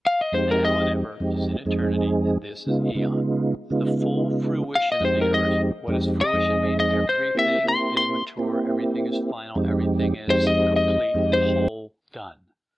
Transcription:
X:1
M:4/4
L:1/16
Q:"Swing 16ths" 1/4=103
K:Fm
V:1 name="Electric slide guitar"
f e c B e2 z8 z2 | z16 | f e c B e2 z4 e4 e2 | c2 =e2 c'2 c'2 z8 |
z6 c e2 e4 c3 |]
V:2 name="Tonewheel organ"
z2 [F,,A,CEG]4- [F,,A,CEG] z [F,,A,CEG]2 z [F,,A,CEA]4- [F,,A,CEA] | z2 [D,A,_CEF]2 [D,A,CEF]4 z [D,A,CEF]6 z | z2 [F,,A,CEG]4- [F,,A,CEG] z [F,,A,CEG]2 z [F,,A,CEA]4- [F,,A,CEA] | z2 [B,C=EG]2 [B,CEG]4 z [B,CEG]6 z |
z [F,,A,CEG]4 z [F,,A,CEG]4- [F,,A,CEG] z [F,,A,CEG]4 |]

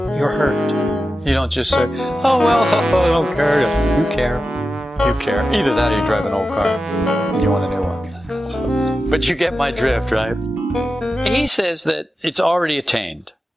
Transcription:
X:1
M:4/4
L:1/8
Q:"Swing" 1/4=146
K:E
V:1 name="Vibraphone"
z [G,B,CDF]2 [G,A,CDF] z4 | [G,B,CEF] z2 [G,B,CEF]3 z2 | z2 [A,B,C=DF] z2 [G,B,DEF] z2 | z [A,B,CEG] z6 |
z [F,A,CEG]2 [=F,A,B,=DA] z4 | [K:C] z [A,CDEG]2 [A,CDEG] z4 | z [F,A,B,DF]2 [_A,B,CDE] z4 |]
V:2 name="Tenor saxophone"
G,6 z2 | C B,2 D C B,2 F, | G,6 z2 | C B,2 D2 C A, C |
A, A, C B,4 z | [K:C] _B, A, C z3 B, A, | B, z3 B, _B, C z |]
V:3 name="Trombone" clef=bass
D,6- D, z | E,8 | E,4 =D,4 | C,6- C, z |
E,4 =D,3 z | [K:C] z8 | z8 |]
V:4 name="Upright bass" clef=bass
B,, z A,,2 F,,2 D,,2 | E,,2 F,,2 G,,2 C,, z | B,,,2 A,,, z E,,, z G,,, z | A,,, z C,, z B,,,2 E,,2 |
F,,2 G,, z =G,, z =F,,2 | [K:C] C,,2 B,,,2 A,,, z G,,,2 | B,,,2 A,,, z E,,,2 ^G,,,2 |]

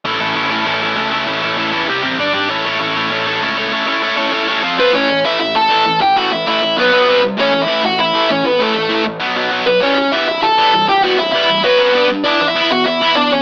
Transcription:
X:1
M:4/4
L:1/16
Q:1/4=197
K:Amix
V:1 name="Lead electric guitar"
z16 | z16 | z16 | z12 z2 [B,B]2 |
[Cc]4 [Ee]2 [Ee]2 [Aa]6 [Gg]2 | [Ff]2 [Ee]2 [Ee]4 [B,B]6 z2 | [Cc]3 [Ee]3 [Ff]2 [Ee]4 [Cc]2 [B,B]2 | [A,A]6 z8 [B,B]2 |
[Cc]4 [Ee]2 [Ee]2 [Aa]6 [Gg]2 | [Ff]2 [Ee]2 [Ee]4 [B,B]6 z2 | [Dd]3 [Ee]3 [Ff]2 [Ee]4 [Dd]2 [Cc]2 |]
V:2 name="Distorted electric guitar"
[A,,E,A,CEA]2 [A,,E,A,CEA]2 [A,,E,A,CEA]2 [A,,E,A,CEA]2 [A,,E,A,CEA]2 [A,,E,A,CEA]2 [A,,E,A,CEA]2 [A,,E,A,CEA]2 | [A,,E,A,CEA]2 [A,,E,A,CEA]2 [A,,E,A,CEA]2 [A,,E,A,CEA]2 [=C,G,=CG]2 [C,G,CG]2 [G,DGd]2 [G,DGd]2 | [A,CEAc]2 [A,CEAc]2 [A,CEAc]2 [A,CEAc]2 [A,CEAc]2 [A,CEAc]2 [A,CEAc]2 [A,CEAc]2 | [A,CEAc]2 [A,CEAc]2 [A,CEAc]2 [A,CEAc]2 [A,CEAc]2 [A,CEAc]2 [=F,=C=F=c]2 [F,CFc]2 |
[A,,E,A,]2 [A,,E,]2 [A,,E,A,]2 [A,,E,]2 [A,,E,]2 [A,,E,A,]2 [A,,E,]2 [A,,E,]2 | [A,,E,A,]2 [A,,E,]2 [A,,E,A,]2 [A,,E,]2 [B,,F,B,]2 [B,,F,B,]2 [=C,G,=C]2 [C,G,]2 | [A,,E,A,]2 [A,,E,]2 [A,,E,A,]2 [A,,E,]2 [A,,E,]2 [A,,E,A,]2 [A,,E,]2 [A,,E,]2 | [A,,E,A,]2 [A,,E,]2 [A,,E,A,]2 [A,,E,]2 [B,,F,B,]2 [B,,F,B,]2 [B,,F,B,]2 [B,,F,]2 |
[E,G,B,]2 [E,G,]2 [E,G,B,]2 [E,G,]2 [E,G,]2 [E,G,B,]2 [E,G,]2 [E,G,]2 | [E,G,B,]2 [E,G,]2 [E,G,B,]2 [E,G,]2 [F,CF]2 [F,CF]2 [G,DG]2 [G,D]2 | [E,B,E]2 [E,B,]2 [E,B,E]2 [E,B,]2 [E,B,]2 [E,B,E]2 [E,B,]2 [E,B,]2 |]
V:3 name="Picked electric bass" clef=bass
A,,,2 A,,,2 A,,,4 A,,,4 C,,4 | A,,,2 A,,,2 A,,,2 E,,2 =C,,2 A,,,2 G,,,2 ^G,,,2 | A,,,2 A,,,2 A,,,4 A,,,4 C,,4 | z16 |
z16 | z16 | z16 | z16 |
z16 | z16 | z16 |]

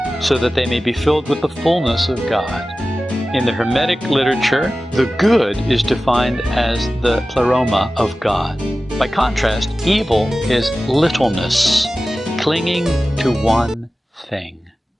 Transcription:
X:1
M:3/4
L:1/8
Q:"Swing" 1/4=196
K:E
V:1 name="Clarinet"
f2 z4 | z4 d e | ^e G B d e g | a c e g a =g |
f A c f g =f | e G B e2 z | z4 c =d | d3 z =g2 |
g e2 z3 | z6 | z6 | z6 |
z6 | z6 | z6 |]
V:2 name="Steel-string acoustic guitar"
z6 | z6 | z6 | z6 |
z6 | z6 | z6 | z6 |
z6 | z4 A =G | F G A =G ^G B | A ^A B c d e |
f B z =d ^d =f | (3f d B F G A B | c B d c B A |]
V:3 name="Steel-string acoustic guitar"
[E,G,B,EG] z [E,G,B,EG] z [E,G,B,EG] z | [E,G,B,DG] z [E,G,B,DG] z [E,G,B,DG] z | [^E,G,C^EB] z [E,G,CEB] z [E,G,CEB] z | [F,CEA] z [F,CEA] z [F,CEA] z |
[B,,F,A,DFB] z [B,,F,A,DFB] z [B,,F,A,DFB] z | [E,G,B,DG] z [E,G,B,DG] z [E,G,B,DG] z | [E,G,CEA] z [E,G,CEA] z [E,G,CEA] z | [B,,F,A,DFB] z [B,,F,A,DFB] z [B,,F,A,DFB] z |
[E,G,B,EG] z [E,G,B,EG] z [E,G,B,EG] z | [=G,=D=GA] z [G,DGA] z [G,DGA] z | [E,G,CEA] z [E,G,CEA] z [E,G,CEA] z | [F,CEA] z [F,CEA] z [F,CEA] z |
[B,,F,A,DFB] z [B,,F,A,DFB] z [B,,F,A,DFB] z | [B,,F,A,DFB] z [B,,F,A,DFB] z [B,,F,A,DFB] z | [C,G,B,EG] z [C,G,B,EG] z [C,G,B,EG] z |]
V:4 name="Steel-string acoustic guitar"
[E,G,B,EG] z [E,G,B,EG] z [E,G,B,EG] z | [E,B,DG] z [E,B,DG] z [E,B,DG] z | [^E,B,CG] z [E,B,CG] z [E,B,CG] z | [C,E,A,CF] z [C,E,A,CF] z [C,E,A,CF] z |
[B,,F,A,DF] z [B,,F,A,DF] z [B,,F,A,DF] z | [E,B,DG] z [E,B,DG] z [E,B,DG] z | [C,E,A,CG] z [C,E,A,CG] z [C,E,A,CG] z | [B,,F,A,DF] z [B,,F,A,DF] z [B,,F,A,DF] z |
[E,G,B,EG] z [E,G,B,EG] z [E,G,B,EG] z | [=G,A,=DA] z [G,A,DA] z [G,A,DA] z | [C,E,A,CG] z [C,E,A,CG] z [C,E,A,CG] z | [C,E,A,CF] z [C,E,A,CF] z [C,E,A,CF] z |
[B,,F,A,DF] z [B,,F,A,DF] z [B,,F,A,DF] z | [B,,F,A,DF] z [B,,F,A,DF] z [B,,F,A,DF] z | [C,E,B,CG] z [C,E,B,CG] z [C,E,B,CG] z |]
V:5 name="Upright bass" clef=bass
E,,6 | E,,6 | ^E,,2 D,,2 E,,2 | F,,6 |
B,,,6 | E,,6 | A,,,2 G,,,2 A,,,2 | B,,,6 |
E,,6 | =G,,,6 | A,,,6 | F,,,2 G,,,2 A,,,2 |
B,,,6 | F,,6 | C,,6 |]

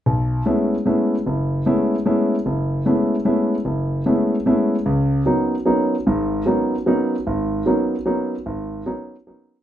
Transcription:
X:1
M:3/4
L:1/8
Q:"Swing" 1/4=150
K:C#phr
V:1 name="Grand piano"
B,,,2 [G,A,B,CE] z [G,A,B,CE] z | F,,,2 [G,A,B,CE] z [G,A,B,CE] z | F,,,2 [G,A,B,CE] z [G,A,B,CE] z | F,,,2 [G,A,B,CE] z [G,A,B,CE] z |
[C,,C,]2 [F,^A,B,C^D] z [F,A,B,CD] z | [G,,,G,,]2 [F,^A,B,C^D] z [F,A,B,CD] z | G,,,2 [F,^A,B,C^D] z [F,A,B,CD] z | G,,,2 [F,^A,B,C^D] z [F,A,B,CD] z |]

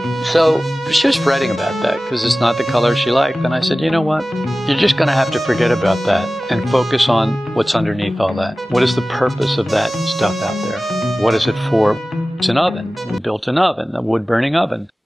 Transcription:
X:1
M:4/4
L:1/16
Q:"Swing 16ths" 1/4=109
K:C#m
V:1 name="Trumpet"
B8 c3 A3 B c- | c12 z2 B B | G2 B B c2 d c3 B2 c2 B2 | G2 G6 z6 B B- |
B2 G B B2 c8 d2- | d2 c B6 z4 z B B |]
V:2 name="Clean electric guitar" clef=bass
B,,2 z C,2 z D,2 E,2 F,2 G,2 z2 | B,,2 z C,2 z3 E,2 F,2 G,2 z F, | B,,2 z C,2 z D,2 E,2 F,2 G,2 z F, | B,,2 z C,2 z D,2 E,2 F,2 G,2 z F, |
B,,2 z C,2 z D,2 E,2 F,2 G,2 z F, | B,,2 z C,2 z D,2 E,2 F,2 G,2 z F, |]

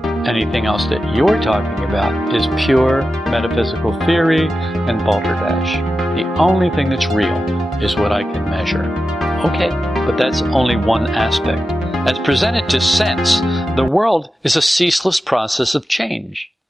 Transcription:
X:1
M:4/4
L:1/16
Q:1/4=121
K:Ebmix
V:1 name="Synth keys"
[B,EG]4 z6 [B,EG]4 z2 | [B,EG]4 z6 [B,EG]4 z2 | [CFA]4 z6 [CFA]4 z2 | [CFA]4 z6 [CFA]4 z2 |
[B,EG]4 z6 [B,EG]4 z2 | [B,EG]4 z6 [B,EG]4 z2 | [CFA]4 z6 [CFA]4 z2 |]
V:2 name="Analog synth pad"
[G,EF]16- | [G,EF]16 | [F,CA]16- | [F,CA]16 |
[G,EF]16- | [G,EF]16 | [F,CA]16 |]
V:3 name="Synth arpeggio sound"
G, B, E F G G, B, E F G G, B, E F G G, | G, B, E F G G, B, E F G G, B, E F G G, | F, A, C F f F, A, C F f F, A, C F f F, | F, A, C F f F, A, C F f F, A, C F f F, |
F, G, B, E F F, G, B, E F F, G, B, E F F, | F, G, B, E F F, G, B, E F F, G, B, E F F, | F, A, C F f F, A, C F f F, A, C F f F, |]
V:4 name="FM bass" clef=bass
E,,2 z E,, E,,2 E,,2 E,,2 E,,2 E,,2 D,,2 | E,,2 z E,, E,,2 E,,2 E,,2 E,,2 E,,2 E,,2 | F,,2 z F,, F,,2 F,,2 F,,2 F,,2 F,,2 E,,2 | F,,2 z F,, F,,2 F,,2 F,,2 F,,2 F,,2 D,,2 |
E,,2 z E,, E,,2 E,,2 E,,2 E,,2 E,,2 D,,2 | E,,2 z E,, E,,2 E,,2 E,,2 E,,2 E,,2 E,,2 | F,,2 z F,, F,,2 F,,2 F,,2 F,,2 F,,2 E,,2 |]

